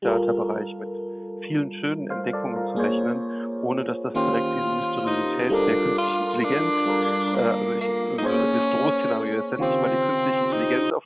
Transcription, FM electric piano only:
\new Staff \with { instrumentName = "FM electric piano" } { \time 6/8 \key g \minor \tempo 4. = 44 << { r2 r16 <c'' f''>16 <a' d''>16 <f' bes'>16~ | <f' bes'>16 r2 r8. | r2. | r2. | } \\ { <g f' a' bes'>2. | <bes aes' c'' des''>4. <ees bes des' f' g' c''>4. | <g f' a' bes'>4 r8 <g f' a' bes'>4 r8 | <bes aes' c'' des''>4 r8 <des ees f' g' c''>4 r8 | } >> }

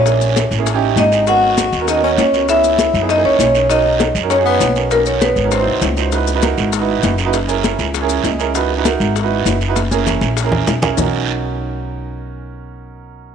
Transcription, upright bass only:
\new Staff \with { instrumentName = "Upright bass" } { \clef bass \time 4/4 \key b \major \tempo 4 = 198 ais,,4. a,,4. gis,,4~ | gis,,4. dis,4. cis,4~ | cis,4. fis,4 cis,8 b,,4~ | b,,4. fis,4. b,,4~ |
b,,4. gis,,4 bis,,8 cis,4~ | cis,4. gis,,4. fis,,4~ | fis,,4. cis,4. cis,4~ | cis,4. gis,,4. fis,,4~ |
fis,,4. ais,,4. b,,4 | b,,1~ | b,,1 | }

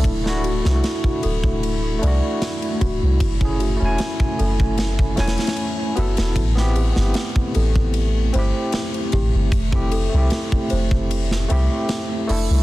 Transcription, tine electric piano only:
\new Staff \with { instrumentName = "Tine electric piano" } { \time 4/4 \key a \minor \tempo 4 = 76 <a d' e' a'>16 <a d' e' fis'>8 <a d' e' fis'>4.~ <a d' e' fis'>16 <a d' e' fis'>4. | r16 <a cis' e' gis'>8 <a cis' e' gis''>4.~ <a cis' e' gis''>16 <a cis' e' gis''>4 <b e' a'>8~ | <b e' a'>16 <b c' e' g'>8 <b c' e' g'>4.~ <b c' e' g'>16 <c' e' g'>4. | r16 <a c' e' g'>8 <a c' e' g'>4.~ <a c' e' g'>16 <a c' e' g'>4 <a d' e' a'>8 | }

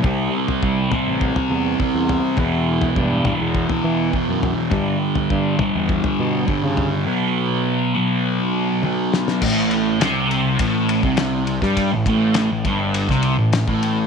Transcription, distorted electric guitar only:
\new Staff \with { instrumentName = "Distorted electric guitar" } { \clef bass \time 4/4 \key g \lydian \tempo 4 = 102 <c g c'>4. <c g c'>4. <c g c'>4 | <e, b, e>4. <e, b, e>4. <e, b, e>4 | <g, d g>4. <g, d g>4. <g, d g>4 | <b, fis b>4. <b, fis b>4. <b, fis b>4 |
a,4 c4 a,8. c4 g16~ | g16 a,16 a,8. a,16 g,8. c8 a,8 a,8. | }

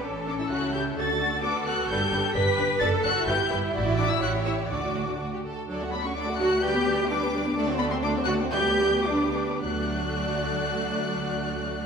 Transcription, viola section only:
\new Staff \with { instrumentName = "Viola section" } { \time 2/4 \key d \major \tempo 4 = 126 r8 d'16 e'16 fis'8 g'8 | a'4 d'8 fis'8 | g'4 b'4 | a'8 fis'8 g'8 r8 |
r8 d'16 e'16 fis'8 e'8 | d'4 r4 | <fis d'>16 <a fis'>16 <fis d'>16 <a fis'>16 <fis d'>16 <a fis'>16 <fis d'>16 <a fis'>16 | <g d'>16 b16 <g d'>16 b16 <g d'>16 b16 <g d'>16 b16 |
<a d'>16 c'16 <a d'>16 c'16 <a d'>16 c'16 <a d'>16 c'16 | <g d'>16 b16 <g d'>16 b16 <g d'>16 b16 <g d'>16 b16 | <a d'>2~ | <a d'>2 | }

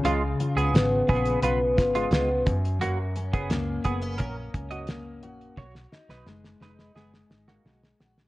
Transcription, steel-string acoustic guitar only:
\new Staff \with { instrumentName = "Steel-string acoustic guitar" } { \time 4/4 \key fis \major \tempo 4 = 87 cis8 eis'8 b8 eis'8 b8 eis'8 b8 fis,8 | fis,8 cis'8 ais8 b16 cis'16 ais8 cis'8 ais8 fis'8 | r8 dis'8 gis8 dis'8 gis8 dis'8 gis8 fis'8 | }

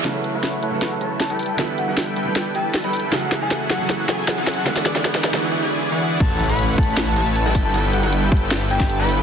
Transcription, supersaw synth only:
\new Staff \with { instrumentName = "Supersaw synth" } { \time 4/4 \key a \major \tempo 4 = 156 <a e' b' cis'' fis''>8. <a e' b' cis'' fis''>8. <a e' b' cis'' fis''>8 <a e' b' cis'' fis''>8 <a e' b' cis'' a''>8. <g e' a' b' g''>8. | <g e' a' b' g''>8. <g e' a' b' g''>8. <g e' a' b' g''>8 <g e' a' b' g''>8 <g e' a' b' a''>8. <g e' a' b' g''>8. | <fis e' gis' a' fis''>8. <fis e' gis' a' fis''>8. <fis e' gis' a' fis''>8 <fis e' gis' a' fis''>8 <fis e' gis' a' gis''>8. <fis e' gis' a' fis''>8. | <e e' gis' d'' fis''>8. <e e' gis' d'' fis''>8. <e e' gis' d'' fis''>8 <e e' gis' d'' fis''>8 <e e' gis' d'' gis''>8. <e e' gis' d'' fis''>8. |
r8. <a e' b' cis'' fis''>8. <a e' b' cis'' fis''>8 <a e' b' cis'' fis''>8 <a e' b' cis'' a''>8. <g e' a' b' g''>8. | <g e' a' b' g''>8. <g e' a' b' g''>8. r8 <g e' a' b' g''>8 <g e' a' b' a''>8. <g e' a' b' g''>8. | }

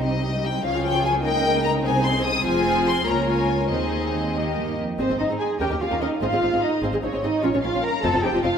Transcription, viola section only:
\new Staff \with { instrumentName = "Viola section" } { \time 6/8 \key aes \major \tempo 4. = 99 << { c'4. f'4. | ees'2. | f'4. f'4. | ees'4. ees'4 r8 |
aes'16 aes'16 ees'16 aes'16 r8 bes'16 bes'16 g'16 bes'16 bes'16 r16 | aes'16 aes'16 ees'16 aes'16 r8 aes'16 aes'16 ees'16 aes'16 aes'16 r16 | f'16 f'16 des'16 f'16 r8 f'16 f'16 ees'16 f'16 f'16 r16 | } \\ { g4. f4. | bes4. c'4. | c'4. bes4. | c'4. bes4 r8 |
c'16 c'16 c'16 c'16 r8 des'16 des'16 des'16 des'16 des'16 r16 | c'16 c'16 c'16 c'16 r8 c'16 c'16 c'16 c'16 c'16 r16 | des'16 des'16 des'16 des'16 r8 c'16 c'16 c'16 c'16 c'16 r16 | } >> }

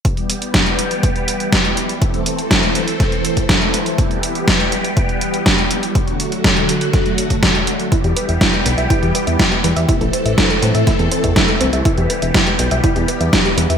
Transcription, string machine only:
\new Staff \with { instrumentName = "String machine" } { \time 4/4 \key e \minor \tempo 4 = 122 << { <g b g'>1 | <a c' a'>1 | <g b g'>1 | <fis a fis'>1 |
<g b g'>1 | <a c' a'>1 | <g b g'>1 | } \\ { e1~ | e1~ | e1 | d1 |
e1~ | e1~ | e1 | } >> }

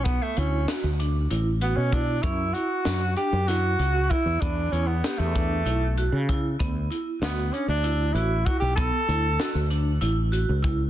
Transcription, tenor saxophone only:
\new Staff \with { instrumentName = "Tenor saxophone" } { \time 7/8 \key d \major \tempo 4 = 96 b16 a16 cis'8 r4. b16 cis'16 d'8 | e'8 fis'4 g'8 fis'4 e'8 | d'8 cis'16 b8 a4. r8. | r4 b8 cis'16 d'8. e'8 fis'16 g'16 |
a'4. r2 | }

